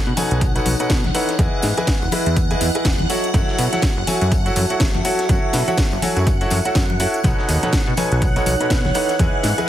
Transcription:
Already playing: ambient pad D#4, string machine F#5
0.07 analog synth bass B2, ambient pad C#5
0.17 grand piano B2 D#4 A4 B4 C#5 G#5, closed hi-hat, open hi-hat, tambourine, high conga
0.31 analog synth bass B1, closed hi-hat, tambourine
0.41 kick, closed hi-hat, tambourine
0.55 grand piano B2 D#4 A4 B4 C#5 F#5, closed hi-hat, tambourine
0.66 analog synth bass B1, closed hi-hat, open hi-hat, tambourine, high conga
0.79 grand piano B2 D#4 A4 B4 C#5 F#5, closed hi-hat, tambourine
0.90 analog synth bass B2, kick, snare, closed hi-hat, tambourine
1.04 analog synth bass B1, snare, high conga
1.15 grand piano E3 D#4 A4 B4 C#5 F#5, closed hi-hat, open hi-hat, tambourine
1.29 snare, closed hi-hat, tambourine
1.39 analog synth bass E2, grand piano E3 E4 G#4 B4 D#5 G#5, ambient pad E4, kick, closed hi-hat, tambourine, high conga
1.62 analog synth bass G#2, snare, closed hi-hat, open hi-hat, tambourine
1.77 grand piano E3 E4 G#4 B4 D#5 G#5, closed hi-hat, tambourine, high conga
1.87 ambient pad D#5, kick, snare, closed hi-hat, open hi-hat, tambourine
1.96 ambient pad G#5
2.02 analog synth bass E1, tambourine
2.11 grand piano E3 E4 G#4 B4 D#5 B5, closed hi-hat, open hi-hat, tambourine, high conga
2.26 analog synth bass E2, closed hi-hat, tambourine
2.36 kick, closed hi-hat, tambourine
2.50 grand piano E3 E4 G#4 B4 D#5 G#5, closed hi-hat, tambourine
2.61 analog synth bass E2, snare, closed hi-hat, open hi-hat, tambourine, high conga
2.75 grand piano E3 E4 G#4 B4 D#5 G#5, closed hi-hat, tambourine
2.85 analog synth bass E1, kick, snare, closed hi-hat, tambourine
2.99 analog synth bass E2, high conga
3.10 grand piano F#3 E4 F#4 A4 C#5 F#5, ambient pad F#4, closed hi-hat, open hi-hat, tambourine
3.24 closed hi-hat, tambourine
3.29 ambient pad E5
3.34 analog synth bass F#2, grand piano F#3 E4 F#4 A4 C#5 F#5, kick, closed hi-hat, tambourine, high conga
3.48 snare
3.59 analog synth bass B2, snare, closed hi-hat, open hi-hat, tambourine
3.63 ambient pad A5
3.73 grand piano F#3 E4 F#4 A4 C#5 F#5, closed hi-hat, tambourine, high conga
3.82 kick, snare, closed hi-hat, tambourine
3.97 analog synth bass F#1
4.07 grand piano F#3 E4 F#4 A4 C#5 G#5, closed hi-hat, open hi-hat, tambourine, high conga
4.21 analog synth bass F#2, closed hi-hat, tambourine
4.31 kick, closed hi-hat, tambourine
4.46 grand piano F#3 E4 F#4 A4 C#5 F#5, closed hi-hat, tambourine
4.56 analog synth bass F#2, closed hi-hat, open hi-hat, tambourine, high conga
4.70 grand piano F#3 E4 F#4 A4 C#5 F#5, closed hi-hat, tambourine
4.80 analog synth bass F#1, kick, snare, closed hi-hat, tambourine
4.94 analog synth bass F#2, snare, high conga
5.05 grand piano F#3 E4 F#4 A4 C#5 F#5, closed hi-hat, open hi-hat, tambourine
5.18 snare, closed hi-hat, tambourine
5.29 analog synth bass F#2, grand piano F#3 E4 F#4 A4 C#5 F#5, kick, closed hi-hat, tambourine, high conga
5.53 analog synth bass B2, snare, closed hi-hat, open hi-hat, tambourine
5.68 grand piano F#3 E4 F#4 A4 C#5 F#5, closed hi-hat, tambourine, high conga
5.78 kick, snare, closed hi-hat, open hi-hat, tambourine
5.92 analog synth bass F#1, tambourine
6.02 grand piano F#3 E4 F#4 A4 C#5 G#5, closed hi-hat, open hi-hat, tambourine, high conga
6.16 analog synth bass F#2, closed hi-hat, tambourine
6.27 kick, closed hi-hat, tambourine
6.41 grand piano F#3 E4 F#4 A4 C#5 F#5, closed hi-hat, tambourine
6.50 analog synth bass F#2, snare, closed hi-hat, open hi-hat, tambourine, high conga
6.65 grand piano F#3 E4 F#4 A4 C#5 F#5, closed hi-hat, tambourine
6.75 analog synth bass F#2, kick, snare, closed hi-hat, tambourine
6.90 high conga
7.00 grand piano E4 F#4 A4 C#5 F#5, closed hi-hat, open hi-hat, tambourine
7.14 closed hi-hat, tambourine
7.24 analog synth bass B1, grand piano B2 D#4 A4 B4 C#5 F#5, ambient pad D#4, string machine F#5, kick, closed hi-hat, tambourine, high conga
7.34 ambient pad C#5
7.38 snare
7.49 analog synth bass D#2, snare, closed hi-hat, open hi-hat, tambourine
7.62 grand piano B2 D#4 A4 B4 C#5 F#5, closed hi-hat, tambourine, high conga
7.73 kick, snare, closed hi-hat, tambourine
7.87 analog synth bass B2
7.97 grand piano B2 D#4 A4 B4 C#5 G#5, closed hi-hat, open hi-hat, tambourine, high conga
8.12 analog synth bass B1, closed hi-hat, tambourine
8.22 kick, closed hi-hat, tambourine
8.36 grand piano B2 D#4 A4 B4 C#5 F#5, closed hi-hat, tambourine
8.46 analog synth bass B1, closed hi-hat, open hi-hat, tambourine, high conga
8.60 grand piano B2 D#4 A4 B4 C#5 F#5, closed hi-hat, tambourine
8.70 analog synth bass B2, kick, snare, closed hi-hat, tambourine
8.85 analog synth bass B1, snare, high conga
8.95 grand piano E3 D#4 A4 B4 C#5 F#5, closed hi-hat, open hi-hat, tambourine
9.09 snare, closed hi-hat, tambourine
9.19 analog synth bass E2, grand piano E3 E4 G#4 B4 D#5 G#5, ambient pad E4, kick, closed hi-hat, tambourine, high conga
9.43 analog synth bass G#2, snare, closed hi-hat, open hi-hat, tambourine
9.58 grand piano E3 E4 G#4 B4 D#5 G#5, closed hi-hat, tambourine, high conga

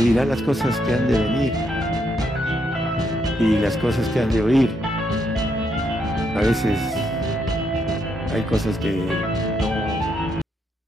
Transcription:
0.06 fingered electric bass A1, clean electric guitar A2, tonewheel organ E3 A3 C#4 A4, kick, floor tom
0.33 clean electric guitar E3, floor tom
0.59 fingered electric bass A1, clean electric guitar E3, lead electric guitar A4
0.73 lead electric guitar C#5
0.86 clean electric guitar A3, floor tom, mid tom
1.12 fingered electric bass C#2, clean electric guitar E4, lead electric guitar E5, kick, floor tom
1.39 clean electric guitar C#4, floor tom
1.52 fingered electric bass G1, lead electric guitar F5, floor tom
1.67 clean electric guitar E3, lead electric guitar G5
1.79 lead electric guitar F5, floor tom
1.91 clean electric guitar A3, floor tom
2.06 fingered electric bass A1
2.18 fingered electric bass C2, clean electric guitar C3, tonewheel organ C4 G4 C5, lead electric guitar E5, kick, floor tom
2.35 lead electric guitar F#5
2.44 clean electric guitar E3, floor tom
2.71 fingered electric bass A1, clean electric guitar E3
2.75 lead electric guitar E5
2.86 lead electric guitar E5
2.98 clean electric guitar G3, floor tom, mid tom
3.24 fingered electric bass A1, clean electric guitar E4, lead electric guitar C5, kick, floor tom
3.50 clean electric guitar C4, floor tom
3.64 floor tom
3.77 clean electric guitar E3
3.90 fingered electric bass C3, floor tom
4.03 clean electric guitar G3, floor tom
4.30 fingered electric bass A1, clean electric guitar A2, tonewheel organ E3 C#4 A4 C#5, kick, floor tom
4.57 clean electric guitar E3, floor tom
4.83 fingered electric bass A1, clean electric guitar E3, lead electric guitar A4
4.98 lead electric guitar C#5
5.09 clean electric guitar A3, floor tom, mid tom
5.35 fingered electric bass C#2, clean electric guitar E4, lead electric guitar E5, kick, floor tom
5.62 clean electric guitar C#4, floor tom
5.73 fingered electric bass G1, lead electric guitar F5, floor tom
5.89 clean electric guitar E3
6.00 lead electric guitar G5, floor tom
6.14 clean electric guitar A3, floor tom
6.28 fingered electric bass A1
6.39 fingered electric bass C2, clean electric guitar C3, tonewheel organ C4 G4 C5, lead electric guitar F#5, kick, floor tom
6.69 clean electric guitar E3, floor tom
6.92 fingered electric bass A1, clean electric guitar E3, lead electric guitar E5, mid tom
7.21 clean electric guitar G3, floor tom, mid tom
7.47 fingered electric bass A1, clean electric guitar E4, kick, floor tom
7.74 fingered electric bass F#1, clean electric guitar C4, floor tom
7.86 floor tom, mid tom
8.01 fingered electric bass G1, clean electric guitar E3
8.26 fingered electric bass A1, clean electric guitar G3, floor tom
8.52 fingered electric bass A1, clean electric guitar A2, tonewheel organ C#4 A4 C#5, kick, floor tom
8.79 clean electric guitar E3, floor tom
9.07 fingered electric bass A1, clean electric guitar E3, lead electric guitar C#5
9.23 lead electric guitar E5
9.33 clean electric guitar A3, floor tom, mid tom
9.59 fingered electric bass C#2, clean electric guitar E4, lead electric guitar G5, kick, floor tom
9.86 clean electric guitar C#4, floor tom
10.00 fingered electric bass G1, lead electric guitar A5, floor tom
10.13 clean electric guitar E3, lead electric guitar A#5
10.27 floor tom

